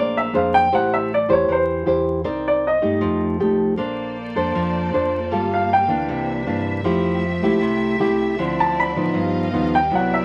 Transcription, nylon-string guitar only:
0.00 0.71 A#3 medium
0.00 0.31 D4 medium
0.00 0.31 G#4 medium
0.00 0.31 C5 medium
0.33 0.71 D4 medium
0.33 0.71 G#4 medium
0.33 0.71 C5 medium
0.72 1.47 A3 medium
0.72 1.10 E4 medium
0.72 1.11 G4 soft
0.72 1.11 C5 medium
1.29 1.84 E4 medium
1.29 1.84 G4 medium
1.29 1.84 C5 medium
1.48 2.23 E3 medium
1.86 2.22 E4 medium
1.86 2.22 G4 medium
1.86 2.23 C5 medium
2.24 2.82 C4 medium
2.24 2.63 D#4 medium
2.24 2.63 A#4 medium
2.24 2.64 D5 medium
2.82 3.37 A3 medium
2.82 3.37 D#4 medium
2.82 3.38 G4 medium
3.01 3.76 F3 medium
3.40 3.76 A3 medium
3.40 3.76 D#4 medium
3.40 3.76 G4 medium
3.77 4.53 A#3 medium
3.77 4.17 D4 medium
3.77 4.17 A4 medium
3.77 4.17 C5 soft
4.36 4.91 D4 medium
4.36 4.91 A4 medium
4.36 4.91 C5 medium
4.55 5.30 F3 medium
4.93 5.18 D4 medium
4.93 5.19 A4 medium
4.93 5.19 C5 medium
5.31 5.88 G3 medium
5.31 5.70 A#3 medium
5.31 5.70 F4 medium
5.31 5.70 A4 medium
5.88 6.43 E3 medium
5.88 6.44 A#3 medium
5.88 6.44 D4 medium
6.08 6.83 C3 medium
6.46 6.82 E3 medium
6.46 6.82 A#3 medium
6.46 6.82 D4 medium
6.84 7.60 F3 medium
6.84 7.23 A3 medium
6.84 7.23 E4 medium
6.84 7.24 G4 medium
7.43 7.97 A3 medium
7.43 7.98 E4 medium
7.43 7.98 G4 medium
7.62 8.37 C3 medium
8.00 8.35 A3 medium
8.00 8.35 E4 medium
8.00 8.36 G4 medium
8.38 9.13 D3 medium
8.38 8.93 F3 medium
8.38 8.93 C4 medium
8.38 8.93 E4 medium
8.96 9.50 F3 medium
8.96 9.51 B3 medium
8.96 9.51 D#4 medium
9.14 9.89 G2 medium
9.53 9.78 F3 medium
9.53 9.78 B3 medium
9.53 9.78 D#4 medium
9.91 10.24 C3 medium
9.91 10.24 F#3 medium
9.91 10.24 B3 soft
9.91 10.24 E4 medium

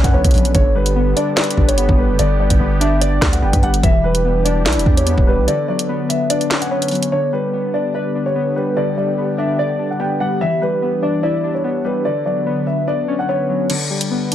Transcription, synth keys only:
0.00 0.55 D3 medium
0.00 0.14 F#3 medium
0.00 0.12 B3 medium
0.00 0.55 C#4 medium
0.00 0.55 D4 medium
0.14 0.55 B3 medium
0.34 0.55 F#3 medium
0.55 1.58 D3 medium
0.75 1.78 G3 medium
0.96 1.77 B3 medium
1.17 1.56 D4 medium
1.37 2.40 B4 medium
1.58 2.60 D4 medium
1.78 2.59 B3 medium
1.99 2.38 G3 medium
2.19 3.22 D3 medium
2.39 3.42 G3 medium
2.60 3.41 B3 medium
2.80 3.21 D4 loud
3.01 3.83 D5 medium
3.22 3.83 D4 medium
3.42 3.83 B3 medium
3.63 3.84 G3 medium
3.83 4.86 E3 medium
4.04 5.07 G3 medium
4.25 5.05 B3 medium
4.45 4.85 D4 loud
4.66 5.48 E4 medium
4.86 5.48 D4 medium
5.07 5.48 B3 medium
5.27 5.48 G3 medium
5.48 6.51 D3 medium
5.68 6.71 F#3 medium
5.89 6.70 B3 medium
6.30 7.12 D4 medium
6.50 7.12 C#4 medium
6.71 7.12 B3 medium
6.92 7.12 F#3 medium
7.12 8.15 D3 medium
7.33 8.35 G3 medium
7.53 8.34 B3 medium
7.74 8.14 D4 medium
7.95 8.97 B4 medium
8.15 9.18 D4 medium
8.35 9.17 B3 medium
8.56 8.96 G3 medium
8.77 9.79 D3 medium
8.97 10.00 G3 medium
9.18 9.98 B3 medium
9.38 9.78 D4 medium
9.59 10.41 D5 medium
9.79 10.41 D4 medium
10.00 10.41 B3 medium
10.21 10.41 G3 medium
10.41 11.44 E3 medium
10.61 11.64 G3 medium
10.82 11.63 B3 medium
11.03 11.43 D4 loud
11.23 12.05 E4 medium
11.44 12.05 D4 medium
11.64 12.05 B3 medium
11.85 12.05 G3 medium
12.05 13.08 D3 medium
12.26 13.29 F#3 medium
12.46 13.28 B3 medium
12.87 13.70 D4 medium
13.08 13.70 C#4 medium
13.29 13.70 B3 medium
13.49 13.70 F#3 medium
13.70 14.34 D3 medium
13.90 14.34 G3 medium
14.11 14.34 B3 medium

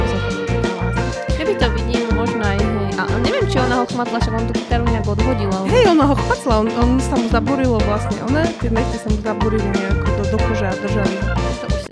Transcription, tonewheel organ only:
0.00 1.01 A#4 loud
0.97 1.29 C5 medium
1.30 1.63 C5 loud
1.62 1.76 A#4 medium
1.94 2.61 A#4 loud
2.58 3.85 G4 medium
9.41 9.75 G4 medium
9.73 10.07 A#4 loud
10.07 11.34 C5 medium
11.28 11.36 F5 medium
11.37 11.68 D5 loud
11.69 11.84 D5 loud

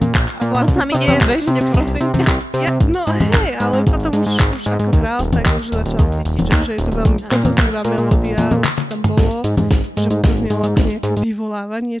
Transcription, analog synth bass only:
0.01 0.13 A#2 medium
0.15 0.26 A#1 loud
0.41 0.53 A#2 loud
0.55 0.66 A#2 medium
0.68 0.79 C2 loud
0.94 1.06 C3 loud
1.08 1.19 C3 medium
1.21 1.32 C2 medium
1.47 1.59 C3 medium
1.61 1.72 C3 medium
1.74 1.97 C2 medium
2.01 2.12 C3 medium
2.14 2.25 C3 medium
2.27 2.39 C2 loud
2.54 2.65 C3 medium
2.67 2.79 C3 medium
2.80 2.92 G#1 medium
3.07 3.18 G#2 loud
3.20 3.32 G#2 medium
3.34 3.45 G#1 medium
3.60 3.71 G#2 medium
3.73 3.85 G#2 medium
3.87 4.09 G#1 medium
4.13 4.24 G#2 medium
4.26 4.38 G#2 medium
4.40 4.51 G#1 loud
4.66 4.78 G#2 loud
4.79 4.91 G#2 medium
4.93 5.04 D#2 loud
5.19 5.31 D#1 loud
5.32 5.44 D#1 medium
5.46 5.57 D#2 medium
5.72 5.84 D#1 medium
5.86 5.97 D#1 medium
5.99 6.22 D#2 medium
6.25 6.37 D#1 medium
6.39 6.50 D#1 medium
6.52 6.63 D#2 loud
6.78 6.90 D#1 loud
6.92 7.03 D#1 medium
7.05 7.17 A#1 loud
7.31 7.43 A#2 loud
7.45 7.56 A#2 medium
7.58 7.70 A#1 medium
7.85 7.96 A#2 medium
7.98 8.09 A#2 medium
8.11 8.34 A#1 medium
8.38 8.49 A#2 medium
8.51 8.63 A#2 medium
9.18 9.29 G#1 loud
9.44 9.55 G#2 loud
9.57 9.69 G#2 medium
9.71 9.82 G#1 medium
9.97 10.08 G#2 medium
10.10 10.22 G#2 medium
10.24 10.46 G#1 medium
10.50 10.62 G#2 medium
10.63 10.75 G#2 medium
10.77 10.88 G#1 loud
11.03 11.15 G#2 loud
11.17 11.24 G#2 medium

